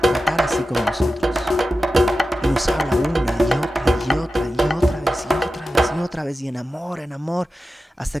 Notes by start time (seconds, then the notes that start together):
0.03 bombo low, cowbell, djembe tone, djembe bass
0.15 djembe slap
0.17 djembe slap
0.27 bombo rim, djembe slap
0.39 djembe slap
0.51 bombo rim, cowbell, djembe slap, djembe tone
0.75 cowbell, djembe slap
0.77 djembe slap
0.87 bombo rim, djembe slap
1.00 bombo low, djembe tone, djembe bass
1.13 bombo rim
1.23 bombo rim, cowbell, djembe tone
1.36 djembe slap
1.38 djembe slap
1.47 djembe slap, djembe tone
1.59 cowbell, djembe slap
1.71 djembe bass
1.83 djembe slap
1.95 bombo low, cowbell, djembe tone
1.98 djembe tone, djembe bass
2.08 djembe slap
2.10 djembe slap
2.20 bombo rim, djembe slap
2.32 djembe slap
2.44 bombo rim, cowbell, djembe tone, djembe bass
2.56 djembe slap
2.68 cowbell, djembe slap, djembe tone
2.80 bombo rim, djembe slap
2.91 bombo low, djembe slap, djembe tone, djembe bass
3.04 djembe slap
3.15 bombo rim, cowbell, djembe bass
3.28 djembe slap
3.40 djembe tone
3.51 bombo rim, cowbell, djembe slap
3.63 bombo rim, djembe slap
3.76 djembe slap
3.86 bombo rim, bombo low, cowbell, djembe slap, djembe tone, djembe bass
3.99 bombo rim, djembe slap
4.10 bombo rim, djembe tone
4.23 bombo rim
4.34 bombo rim, cowbell, djembe tone
4.46 bombo rim
4.59 bombo rim, cowbell, djembe slap, djembe tone
4.71 bombo rim
4.82 bombo low, djembe tone, djembe bass
4.95 bombo rim
5.07 cowbell, djembe slap
5.19 djembe slap
5.30 djembe slap, djembe tone
5.42 bombo rim, cowbell, djembe bass
5.54 djembe slap
5.66 bombo rim, djembe slap
5.77 bombo low, cowbell, djembe slap, djembe bass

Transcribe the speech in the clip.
tratar así con nosotros. Y nos habla una y otra y otra y otra vez y otra vez y otra vez y en amor, en amor, hasta